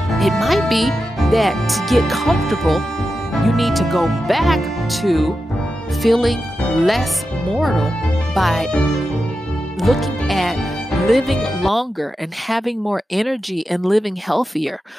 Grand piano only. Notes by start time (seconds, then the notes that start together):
0.01 G1 G#1
0.09 A1 A2 C#3 E3 A3 E4
0.45 E1 E2 C#3 E3 A3 E4
0.81 A1 A2 C#3 E3 A3 E4
1.18 D2 D3 F3 A3 F4
1.54 A1 A2 D3 F3 A3 F4
1.91 D2 D3 F3 A3 F4
2.25 G1 G2 D3 G3 A#3 G4
2.62 D2 D3 G3 A#3 G4
2.97 G1 G2 D3 G3 A#3 G4
3.20 F#1
3.25 G1 G#1
3.32 A1 A2 C#3 E3 A3 E4
3.69 E1 E2 C#3 E3 A3 E4
4.05 A1 A2 C#3 E3 A3 E4
4.40 D2 D3 F3 A3 F4
4.76 A1 A2 D3 F3 A3 F4
5.13 D2 D3 F3 A3 F4
5.50 G1 G2 D3 A3 A#3 G4
5.87 D2 D3 A3 A#3 G4
6.22 G1 G2 D3 A3 A#3 G4
6.59 C2 C3 E3 G3 C4 G4
6.95 G1 G2 E3 G3 C4 G4
7.31 C2 C3 E3 G3 C4 G4
7.53 F#1
7.57 G1
7.62 G#1 A1 A2 D#3 A3 C4 A4
8.01 D#1 D#2 D#3 A3 C4 A4
8.37 A1 A2 D#3 A3 C4 A4
8.73 D2 D3 F#3 A3 D4 A4
9.10 A1 A2 F#3 A3 D4 A4
9.46 D2 D3 F#3 A3 D4 A4
9.82 G1 G2 G3 A#3 D4 A4
10.19 D2 D3 G3 A#3 D4 A4
10.55 G1 G2 G3 A#3 D4 A4
10.91 C2 C3 D#3 G3 C4 G4
11.27 G1 G2 D#3 G3 C4 G4
11.63 C2 C3 D#3 G3 C4 G4